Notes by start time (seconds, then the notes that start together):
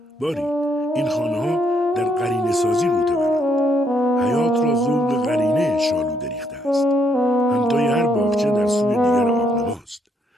0.35 D4
0.91 D#4
1.44 F4
1.93 F#4
2.43 F4
3.17 D#4
3.41 C#4
3.87 B3
4.32 A#3
4.81 B3
5.27 D#4
6.66 C#4
7.15 B3
7.64 A#3
8.15 G#3
8.95 B3
9.22 A#3